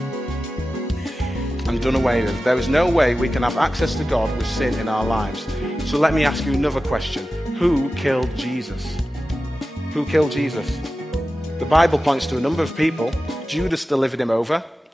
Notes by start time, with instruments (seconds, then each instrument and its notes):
Already playing: fm electric piano G#3 B3 C#4 F#4 B4, horn section G#3 F#4 C#5, string machine G#4 C#5 B5
0.12 fm electric piano G#3 B3 C#4 F#4 B4, closed hi-hat
0.28 fingered electric bass C#2, muted clean electric guitar stroke, snare, closed hi-hat
0.44 closed hi-hat
0.58 fingered electric bass D#2, muted clean electric guitar stroke, closed hi-hat
0.73 clean electric guitar F#3 B3 C#4 G#4, fm electric piano G#3 B3 C#4 F#4 B4, closed hi-hat
0.88 fingered electric bass F2, muted clean electric guitar stroke, kick, closed hi-hat
1.04 muted clean electric guitar stroke, snare
1.19 fingered electric bass F#2, clean electric guitar F#3 B3 C#4 G#4, kick, closed hi-hat
1.34 fingered electric bass B1, clean electric guitar F#3 B3 C#4 A#4, fm electric piano G#3 B3 C#4 F#4 B4, open hi-hat
1.50 fingered electric bass C#2, muted clean electric guitar stroke, closed hi-hat
1.65 fingered electric bass F#1, fm electric piano F#3 A#3 C#4 F4 A#4, horn section F#3 F4 A#4, string machine A#4 F5 C#6, muted clean electric guitar stroke, kick, closed hi-hat
1.80 clean electric guitar F#3 C#4 F4 A#4, snare, closed hi-hat
1.96 fingered electric bass F#1, clean electric guitar F#3 C#4 F4 A#4, kick, snare, closed hi-hat
2.11 fm electric piano F#3 A#3 C#4 F4 A#4, muted clean electric guitar stroke, closed hi-hat
2.26 muted clean electric guitar stroke, snare
2.42 muted clean electric guitar stroke, closed hi-hat
2.57 fingered electric bass F1, fm electric piano F#3 A#3 C#4 F4 A#4, closed hi-hat
2.72 muted clean electric guitar stroke, snare, closed hi-hat
2.87 fingered electric bass A#1, muted clean electric guitar stroke, closed hi-hat
3.02 muted clean electric guitar stroke, closed hi-hat
3.18 fingered electric bass G#1, clean electric guitar F#3 C#4 F4 A#4, fm electric piano F#3 A#3 C#4 F4 A4, closed hi-hat
3.26 fm electric piano A#4
3.33 clean electric guitar F#3 C#4 F4 C#5, kick, closed hi-hat
3.49 clean electric guitar F#3 C#4 F4 A#4, snare
3.64 fingered electric bass F#1, muted clean electric guitar stroke, closed hi-hat
3.79 fingered electric bass G#1, horn section D#3 B3 G#4, fm electric piano G#3 B3 D#4 F#4 B4, string machine B4 G#5 D#6, muted clean electric guitar stroke, kick, crash
3.93 fingered electric bass D#2, clean electric guitar F#3 B3 D#4 G#4, closed hi-hat
4.09 fingered electric bass G#1, muted clean electric guitar stroke, closed hi-hat
4.25 clean electric guitar F#3 B3 D#4 G#4, snare, closed hi-hat
4.40 fingered electric bass G#1, clean electric guitar F#3 B3 D#4 G#4, kick, snare, closed hi-hat
4.55 fm electric piano G#3 B3 D#4 F#4 B4, closed hi-hat
4.71 muted clean electric guitar stroke, snare
4.86 muted clean electric guitar stroke, closed hi-hat
5.01 fingered electric bass F#1, fm electric piano G#3 B3 D#4 F#4 B4, closed hi-hat
5.16 muted clean electric guitar stroke, snare, closed hi-hat
5.32 muted clean electric guitar stroke, snare
5.47 fingered electric bass F1, muted clean electric guitar stroke, snare
5.61 clean electric guitar F#3 B3 D#4 G#4, fm electric piano G#3 B3 D#4 F#4 B4
5.78 fingered electric bass F#1, clean electric guitar F#3 B3 D#4 G#4, snare
5.94 muted clean electric guitar stroke, snare
6.09 fingered electric bass G#1, clean electric guitar F#3 B3 D#4 G#4
6.23 fingered electric bass B1, clean electric guitar F#3 B3 D#4 A#4, fm electric piano G#3 B3 D#4 F#4 B4, snare
6.39 fingered electric bass C#2, muted clean electric guitar stroke, snare
6.54 fingered electric bass F#1, fm electric piano F#4, string machine G#4 F5 F#5 A#5, muted clean electric guitar stroke, kick, closed hi-hat
6.70 clean electric guitar F3 A#3 C#4 G#4, snare, closed hi-hat
6.84 fingered electric bass F#1, clean electric guitar F3 A#3 C#4 G#4, fm electric piano A#4, kick, closed hi-hat
7.00 muted clean electric guitar stroke, closed hi-hat
7.15 fm electric piano F#4, muted clean electric guitar stroke, snare
7.31 fingered electric bass G#1, muted clean electric guitar stroke, snare, closed hi-hat
7.45 fm electric piano F3 G#3 A#3 A#4, closed hi-hat
7.61 fingered electric bass F#1, muted clean electric guitar stroke, snare, closed hi-hat
7.76 muted clean electric guitar stroke, closed hi-hat
7.92 fingered electric bass F#2, muted clean electric guitar stroke, closed hi-hat
8.08 clean electric guitar F3 A#3 C#4 G#4, closed hi-hat
8.22 fingered electric bass G#1, clean electric guitar F3 A#3 C#4 A#4, kick, closed hi-hat
8.39 clean electric guitar F3 A#3 C#4 G#4, snare
8.53 muted clean electric guitar stroke, closed hi-hat
8.68 fingered electric bass F#1, muted clean electric guitar stroke, closed hi-hat
8.83 clean electric guitar F3 A#3 C#4 G#4, closed hi-hat
8.99 fingered electric bass B1, string machine A#3 D#5 A#5 C#6, muted clean electric guitar stroke, kick, closed hi-hat
9.14 clean electric guitar D#3 A#3 C#4 F#4, snare, closed hi-hat
9.29 fingered electric bass B1, fm electric piano D#3 A#3 C#4, clean electric guitar D#3 A#3 C#4 F#4, kick, snare, closed hi-hat
9.44 muted clean electric guitar stroke, closed hi-hat
9.61 muted clean electric guitar stroke, snare
9.76 fingered electric bass F#2, muted clean electric guitar stroke, closed hi-hat
9.91 closed hi-hat
10.07 fingered electric bass F#2, muted clean electric guitar stroke, snare, closed hi-hat
10.22 fm electric piano F#4, muted clean electric guitar stroke, muted fingered electric bass stroke, closed hi-hat
10.37 fingered electric bass B2, muted clean electric guitar stroke, closed hi-hat
10.52 clean electric guitar D#3 A#3 C#4 F#4, fm electric piano D#3 A#3 C#4 A#4, closed hi-hat
10.68 fingered electric bass B1, clean electric guitar D#3 A#3 C#4 F#4, kick, closed hi-hat
10.83 fm electric piano F#4, muted clean electric guitar stroke, snare
10.98 clean electric guitar D#3 A#3 C#4 F#4, closed hi-hat
11.13 fingered electric bass E2, fm electric piano F#3 G#3 D#4 B4, clean electric guitar F#3 B3 D#4 A#4, string machine G#4 D#5 F#5 D#6, kick, closed hi-hat
11.28 muted clean electric guitar stroke, closed hi-hat
11.44 muted clean electric guitar stroke, closed hi-hat
11.60 clean electric guitar F#3 B3 D#4 G#4, closed hi-hat
11.75 fingered electric bass E2, clean electric guitar F#3 B3 D#4 G#4, kick, closed hi-hat
11.90 muted clean electric guitar stroke, closed hi-hat
12.06 muted clean electric guitar stroke, snare
12.21 fingered electric bass E2, muted clean electric guitar stroke, closed hi-hat
12.37 fm electric piano F#3 G#3 D#4, closed hi-hat
12.52 fingered electric bass F#2, muted clean electric guitar stroke, snare, closed hi-hat
12.67 muted clean electric guitar stroke, muted fingered electric bass stroke, closed hi-hat
12.82 fingered electric bass E3, muted clean electric guitar stroke, closed hi-hat
12.98 clean electric guitar F#3 B3 D#4 G#4, fm electric piano D#5, closed hi-hat
13.13 fingered electric bass E2, clean electric guitar F#3 B3 D#4 A#4, fm electric piano C#5, kick, closed hi-hat
13.28 clean electric guitar F#3 B3 D#4 G#4, fm electric piano B4, snare
13.44 muted clean electric guitar stroke, closed hi-hat
13.58 fingered electric bass G#1, fm electric piano A#4, muted clean electric guitar stroke, closed hi-hat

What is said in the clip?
and done away with. There is no way we can have access to God with sin in our lives. So let me ask you another question Who killed Jesus? Who killed Jesus? The Bible points to a number of people. Judas delivered him over.